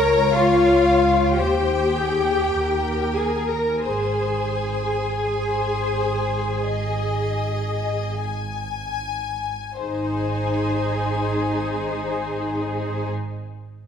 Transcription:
Already playing: C#2 A#4 C#5 A#5
0.33 F4 F5
1.37 D#2 G4 C5 G5
1.94 G#4
2.53 D#2 A#4
3.15 G#4 G#5
3.48 A#4 A#5
3.81 G#1 G#4 C5 G#5
5.24 C5
6.69 D#5
8.24 G#5
9.80 G#1 D#4 G#4 C5 G#5

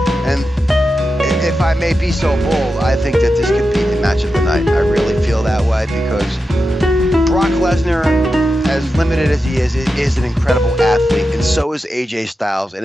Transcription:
Already playing: B4
0.06 B1, snare, hi-hat pedal, ride, shaker
0.27 kick, shaker
0.37 C2, ride, low conga, shaker
0.57 kick, ride, shaker
0.68 C#2 D#5, kick, ride, shaker
0.89 shaker
0.97 G#3 C#4 F#4 B4 D#5, ride, high conga, shaker
1.19 C#5, shaker
1.30 D#2, snare, hi-hat pedal, ride, shaker
1.48 snare, high conga, shaker
1.60 B1, kick, ride, low conga, shaker
1.79 snare, ride, shaker
1.91 F#1, kick, ride, high conga, shaker
2.10 high conga, shaker
2.19 A#3 E4 F#4 G#4 C#5, kick, ride, shaker
2.41 snare, ride, high conga, shaker
2.51 G#1, snare, hi-hat pedal, ride, shaker
2.72 shaker
2.81 A#1, kick, ride, low conga, shaker
3.02 ride, shaker
3.13 B1 A#4, kick, ride, shaker
3.33 shaker
3.41 G#3 C#4 F#4 G#4 B4 D#5, ride, high conga, shaker
3.63 shaker
3.74 A#1, snare, hi-hat pedal, ride, shaker
3.93 snare, shaker
4.05 kick, ride, low conga, shaker
4.24 snare, shaker
4.34 G#1 F#4, kick, ride, high conga, shaker
4.55 E4, snare, high conga, shaker
4.66 G#3 C#4 F#4 G#4 B4 D#5, kick, ride, shaker
4.86 high conga, shaker
4.96 F#1, snare, hi-hat pedal, ride, shaker
5.17 kick, shaker
5.27 C2, ride, low conga, shaker
5.47 kick, ride, shaker
5.59 C#2, kick, ride, shaker
5.79 shaker
5.88 G#3 C#4 F#4 B4 D#5, ride, high conga, shaker
6.09 shaker
6.19 B1, snare, hi-hat pedal, ride, shaker
6.38 snare, shaker
6.49 A#1 A#3 E4 F#4 G#4 C#5, kick, ride, low conga, shaker
6.69 snare, shaker
6.80 F#1 F#4, kick, ride, high conga, shaker
7.00 snare, high conga, shaker
7.11 E4, kick, ride, shaker
7.30 high conga, shaker
7.40 G#1 A#3 E4 F#4 G#4 C#5, snare, hi-hat pedal, ride, shaker
7.61 shaker
7.71 A#1, kick, ride, low conga, shaker
7.91 ride, shaker
8.02 B1 G#3 C#4 F#4 B4 D#5, kick, ride, shaker
8.06 D#4
8.23 F#4, shaker
8.33 D#4, ride, high conga, shaker
8.53 shaker
8.64 C#2, snare, hi-hat pedal, ride, shaker
8.83 snare, shaker
8.94 D#2 G#3 C#4 F#4 B4 D#5, kick, ride, low conga, shaker
9.13 snare, shaker
9.26 A#1, kick, ride, high conga, shaker
9.45 snare, high conga, shaker
9.57 kick, ride, shaker
9.76 high conga, shaker
9.85 B1, snare, hi-hat pedal, ride, shaker
10.07 kick, shaker
10.16 A#1, ride, low conga, shaker
10.37 kick, ride, shaker
10.48 B1 B4, kick, ride, shaker
10.68 shaker
10.78 A#4, ride, high conga, shaker
10.99 shaker
11.09 C#2, snare, hi-hat pedal, ride, shaker
11.28 snare, shaker
11.39 D#2 G#3 C#4 F#4 B4 D#5, kick, ride, low conga, shaker
11.59 snare, ride, shaker

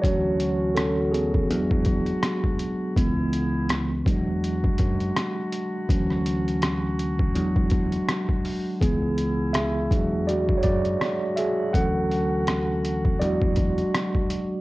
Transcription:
Already playing: D3 F#4
0.02 D2 E3 F#3 C#4 F#4 C#5, kick, closed hi-hat
0.40 closed hi-hat
0.75 C#4 A4, cross-stick, closed hi-hat
1.11 B3 G#4, closed hi-hat
1.34 kick
1.49 E2 D3 F#3 G#3 D4 F#4, closed hi-hat
1.71 kick
1.85 kick, closed hi-hat
2.06 closed hi-hat
2.23 cross-stick, closed hi-hat
2.44 kick
2.59 closed hi-hat
2.95 C#2 C#3 E3 G#3 B3 E4, kick, closed hi-hat
3.33 closed hi-hat
3.69 cross-stick, closed hi-hat
4.05 E2 D3 F#3 G#3 D4 F#4, kick, closed hi-hat
4.44 closed hi-hat
4.64 kick
4.78 F#2, kick, closed hi-hat
5.00 closed hi-hat
5.16 cross-stick, closed hi-hat
5.52 closed hi-hat
5.88 D2 E3 F#3 C#4, kick, closed hi-hat
6.10 cross-stick
6.26 closed hi-hat
6.48 closed hi-hat
6.62 cross-stick, closed hi-hat
6.99 closed hi-hat
7.19 kick
7.35 E2 D3 F#3 G#3 D4, closed hi-hat
7.56 kick
7.70 kick, closed hi-hat
7.92 closed hi-hat
8.09 cross-stick, closed hi-hat
8.29 kick
8.45 open hi-hat
8.80 C#2 C#3 E3 G#3 B3 E4 G#4, kick, closed hi-hat
9.18 closed hi-hat
9.53 G#4 E5, cross-stick, closed hi-hat
9.91 E2 D3 F#3 G#3 D4 F#4, kick, closed hi-hat
10.27 F#4 D5, closed hi-hat
10.49 kick
10.58 C#5
10.63 F#2 F#4 D5, kick, closed hi-hat
10.85 closed hi-hat
11.01 cross-stick, closed hi-hat
11.36 G#4 E5, closed hi-hat
11.73 D2 E3 F#3 C#4 A4 F#5, kick, closed hi-hat
12.11 closed hi-hat
12.47 cross-stick, closed hi-hat
12.85 closed hi-hat
13.05 kick
13.19 E2 D3 F#3 G#3 D4 F#4 D5, closed hi-hat
13.42 kick
13.56 kick, closed hi-hat
13.78 closed hi-hat
13.95 cross-stick, closed hi-hat
14.15 kick
14.30 closed hi-hat

